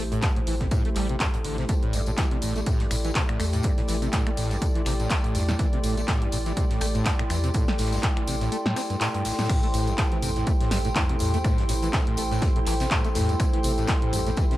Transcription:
Already playing: A3 E4 G4 A4 C5 G5 C6
0.00 A1
0.12 A2, closed hi-hat
0.22 G2, kick, snare, clap, closed hi-hat, tambourine
0.36 A2, closed hi-hat
0.47 A1 E3, open hi-hat, tambourine
0.60 C3, kick, snare, closed hi-hat
0.71 A2, kick, closed hi-hat, tambourine
0.85 A3, closed hi-hat
0.96 A1 G3, clap, open hi-hat, tambourine
1.09 C3, closed hi-hat
1.20 G2, kick, snare, clap, closed hi-hat, tambourine
1.34 A2, closed hi-hat
1.44 A1 D3, open hi-hat, tambourine
1.58 C3, snare, closed hi-hat
1.69 A3 D5, kick, closed hi-hat, tambourine
1.83 A2, closed hi-hat
1.93 A1 G2, open hi-hat, tambourine
2.06 A2, closed hi-hat, tambourine
2.17 E3, kick, snare, clap, closed hi-hat, tambourine
2.31 C3, closed hi-hat
2.42 A1 A2, open hi-hat, tambourine
2.56 A3, snare, closed hi-hat, tambourine
2.66 A2, kick, closed hi-hat, tambourine
2.80 G2, snare, closed hi-hat
2.91 A1 A2, finger snap, open hi-hat, tambourine
3.04 E3, closed hi-hat, tambourine
3.15 C3, kick, snare, clap, closed hi-hat, tambourine
3.29 A2, finger snap, closed hi-hat
3.40 E2 A3, finger snap, open hi-hat, tambourine
3.53 A2, closed hi-hat, tambourine
3.63 G2, kick, closed hi-hat, tambourine
3.78 A2, snare, closed hi-hat
3.88 A1 E3, snare, open hi-hat, tambourine
3.89 tambourine
4.02 C3, closed hi-hat, tambourine
4.13 A2, kick, snare, clap, closed hi-hat, tambourine
4.27 A3, finger snap, closed hi-hat
4.37 A1 A2, open hi-hat, tambourine
4.51 G2, snare, closed hi-hat, tambourine
4.61 A2, kick, closed hi-hat, tambourine
4.75 E3, closed hi-hat
4.86 A1 C3, finger snap, clap, open hi-hat, tambourine
5.00 A2, closed hi-hat, tambourine
5.10 A3, kick, snare, clap, closed hi-hat, tambourine
5.24 A2, closed hi-hat
5.35 E2 G2, open hi-hat, tambourine
5.48 A2, snare, closed hi-hat, tambourine
5.59 E3, kick, closed hi-hat, tambourine
5.73 C3, closed hi-hat
5.83 A1 A2, open hi-hat, tambourine
5.97 A3, closed hi-hat, tambourine
6.08 A2, kick, snare, clap, closed hi-hat, tambourine
6.22 G2, closed hi-hat
6.32 A1 A2, open hi-hat, tambourine
6.46 E3, snare, closed hi-hat, tambourine
6.57 C3, kick, closed hi-hat, tambourine
6.70 A2, snare, closed hi-hat
6.81 A1 A3, finger snap, open hi-hat, tambourine
6.95 A2, closed hi-hat, tambourine
7.05 G2, kick, snare, clap, closed hi-hat, tambourine
7.19 A2, finger snap, closed hi-hat
7.30 E2 E3, finger snap, open hi-hat, tambourine
7.44 C3, closed hi-hat, tambourine
7.54 A2, kick, closed hi-hat, tambourine
7.68 A3, snare, closed hi-hat
7.78 A1 A2, snare, open hi-hat, tambourine
7.86 snare, tambourine
7.92 G2, snare, closed hi-hat, tambourine
7.97 snare, tambourine
8.03 A2, kick, snare, clap, closed hi-hat, tambourine
8.17 E3, finger snap, closed hi-hat
8.27 A1 C3, open hi-hat, tambourine
8.41 A2, snare, closed hi-hat, tambourine
8.52 A3, closed hi-hat, tambourine
8.65 A2, snare, closed hi-hat
8.76 C4, finger snap, clap, open hi-hat, tambourine
8.90 G2, closed hi-hat, tambourine
9.01 A2, snare, clap, closed hi-hat, tambourine
9.14 G2, closed hi-hat
9.25 A1, snare, open hi-hat, tambourine
9.32 snare, tambourine
9.38 A2, snare, closed hi-hat, tambourine
9.44 snare, tambourine
9.49 A2 A3 E4 G4 C5, finger snap, kick, closed hi-hat, crash, tambourine
9.63 A3, closed hi-hat
9.74 A1 A2, open hi-hat, tambourine
9.87 G2, closed hi-hat, tambourine
9.98 A2, kick, snare, clap, closed hi-hat, tambourine
10.12 E3, closed hi-hat
10.22 A1 C3, mid tom, open hi-hat, tambourine
10.36 A2, snare, closed hi-hat, tambourine
10.46 A3, kick, closed hi-hat, tambourine
10.61 A2, snare, closed hi-hat
10.71 A1 G2, snare, open hi-hat, tambourine
10.84 A2, closed hi-hat, tambourine
10.95 E3, kick, snare, clap, closed hi-hat, mid tom, tambourine
11.09 C3, closed hi-hat
11.19 E2 A2, open hi-hat, tambourine
11.34 A3, closed hi-hat, mid tom, tambourine
11.44 A2, finger snap, kick, closed hi-hat, tambourine
11.58 G2, snare, closed hi-hat
11.68 A1 A2, snare, open hi-hat, tambourine
11.82 E3, closed hi-hat, tambourine
11.93 C3, kick, snare, clap, closed hi-hat, tambourine
12.07 A2, closed hi-hat
12.17 A1 A3, open hi-hat, tambourine
12.31 A2, snare, closed hi-hat, tambourine
12.42 G2, kick, snare, closed hi-hat, tambourine
12.56 A2, closed hi-hat
12.66 A1 E3, clap, open hi-hat, tambourine
12.80 C3, snare, closed hi-hat, tambourine
12.91 A2, kick, clap, closed hi-hat, tambourine
13.04 A3, closed hi-hat, tambourine
13.15 E2 A2, snare, mid tom, open hi-hat, tambourine
13.29 G2, closed hi-hat, tambourine
13.40 A2, finger snap, kick, closed hi-hat, tambourine
13.53 E3, closed hi-hat
13.63 A1 C3, open hi-hat, tambourine
13.78 A2, closed hi-hat, tambourine
13.87 A3, kick, snare, clap, closed hi-hat, tambourine
13.90 tambourine
14.02 A2, closed hi-hat
14.13 A1 G2, mid tom, open hi-hat, tambourine
14.26 A2, snare, closed hi-hat, tambourine
14.37 E3, kick, closed hi-hat, tambourine
14.51 C3, snare, closed hi-hat

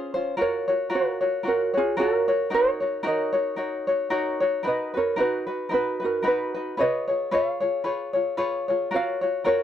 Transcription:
Already playing: C#4 F4 G#4 C5
0.14 C#4 F4 C5
0.37 F4 F#4 A#4 C#5
0.41 A#4 C#5
0.68 F4 F#4 C#5
0.90 F4 F#4 A#4 C#5
0.95 F#4 A#4
1.21 F4 F#4 C#5
1.43 F4 F#4 A#4 C#5
1.47 F#4 A#4
1.74 F4 F#4 G#4 C#5
1.78 F4
1.97 F4 F#4 A#4 C#5
2.28 F4 F#4 C#5
2.50 D#4 F#4 A#4 C#5
2.54 A#4 C#5
2.80 D#4 F#4 C#5
3.03 D#4 F#4 A#4 C#5 D#5
3.08 A#4
3.33 D#4 F#4 C#5
3.56 D#4 F#4 A#4 C#5
3.87 D#4 F#4 C#5
4.10 D#4 F#4 A#4 C#5
4.40 D#4 F#4 C#5
4.63 D#4 F#4 A#4 B4
4.67 B4 D#5
4.94 D#4 F#4 B4 C#5
4.98 A#4
5.16 D#4 F#4 A#4 B4
5.21 F#4
5.47 D#4 F#4 B4
5.69 D#4 F#4 A#4 B4
5.74 F#4 B4
6.00 D#4 F#4 B4
6.04 F#4 A#4
6.22 D#4 F#4 A#4 B4
6.27 F#4 B4
6.54 D#4 F#4 B4
6.77 F4 G#4 B4 C#5 D#5
6.82 B4
7.08 F4 G#4 C#5
7.31 F4 G#4 B4 C#5 F5
7.60 F4 G#4 C#5
7.84 F4 G#4 B4 C#5
8.13 F4 G#4 C#5
8.37 F4 G#4 B4 C#5
8.68 F4 G#4 C#5
8.91 F4 F#4 A#4 C#5
8.96 F5
9.21 F4 F#4 C#5
9.44 F4 F#4 A#4 C#5

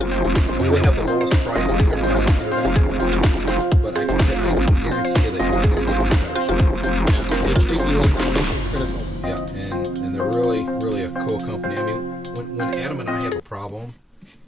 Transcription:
Already playing: F#1 C4 F4 C5 D#5
0.01 F4
0.12 C4 F4 C5, open hi-hat
0.25 F1, closed hi-hat
0.35 kick, snare, closed hi-hat
0.49 G#1 C4 F4 C5
0.60 F2, open hi-hat
0.73 closed hi-hat
0.83 F1 F5, kick, closed hi-hat
1.08 C4 F4 C5, open hi-hat
1.21 C5, closed hi-hat
1.31 kick, snare, closed hi-hat
1.55 F1 C4 F4 D#5, open hi-hat
1.69 F1, closed hi-hat
1.80 G#4, kick, closed hi-hat
1.93 G#1 G#4
2.03 C4 F4 C5, open hi-hat
2.17 closed hi-hat
2.27 F5, kick, snare, closed hi-hat
2.52 C4 F4 C5, open hi-hat
2.65 F1, closed hi-hat
2.76 G#4, kick, closed hi-hat
2.89 F1
3.00 F1 C4 F4 C5, open hi-hat
3.13 F4, closed hi-hat
3.24 F1 F4, kick, snare, closed hi-hat
3.48 C4 F4 C5, snare, open hi-hat
3.61 closed hi-hat
3.72 kick, closed hi-hat
3.96 C4 F4 G#4 C5, open hi-hat
4.09 F1 C4 F4 C5, closed hi-hat
4.19 kick, snare, closed hi-hat
4.44 open hi-hat
4.57 G#1, closed hi-hat
4.68 F1 C5, kick, closed hi-hat
4.91 C4 F4 C5, open hi-hat
5.05 C5, closed hi-hat
5.16 kick, snare, closed hi-hat
5.39 F1 C4 F4 D#5, open hi-hat
5.53 F1, closed hi-hat
5.63 G#4, kick, closed hi-hat
5.77 G#1 G#4
5.87 C4 F4 C5, open hi-hat
6.01 closed hi-hat
6.11 A#5, kick, snare, closed hi-hat
6.35 C4 F4 C5, open hi-hat
6.49 F1 F4, closed hi-hat
6.59 kick, closed hi-hat
6.73 F1
6.83 F1 C4 F4 C5, open hi-hat
6.97 closed hi-hat
7.07 F1, kick, snare, closed hi-hat
7.31 C4 F4 A#4 C5, snare, open hi-hat
7.45 F1 A#4, closed hi-hat
7.56 F#1 F4, kick, closed hi-hat
7.69 F4
7.80 C4 F4 C5, open hi-hat
7.93 closed hi-hat
8.04 F1, kick, snare, closed hi-hat
8.17 C4 F4 C5, snare
8.28 open hi-hat
8.36 snare
8.41 closed hi-hat
8.51 C4 F4 F5, closed hi-hat, crash, impact
8.76 C4 F4 C5
8.89 closed hi-hat
9.00 C5, closed hi-hat
9.10 F5
9.24 C4 F4 D#5
9.37 closed hi-hat
9.48 closed hi-hat
9.72 C4 F4 C5
9.85 closed hi-hat
9.96 closed hi-hat
10.20 C4 F4 C5
10.33 closed hi-hat
10.44 closed hi-hat
10.68 C4 F4 C5
10.81 closed hi-hat
10.92 closed hi-hat
11.16 C4 F4 C5
11.29 closed hi-hat
11.40 closed hi-hat
11.64 C4 F4 C5
11.77 C4 F4 C5, closed hi-hat
11.88 closed hi-hat
12.25 closed hi-hat
12.36 closed hi-hat
12.60 C4 F4 C5
12.73 C5, closed hi-hat
12.84 closed hi-hat
13.07 C4 F4 D#5
13.21 closed hi-hat
13.31 G#4, closed hi-hat

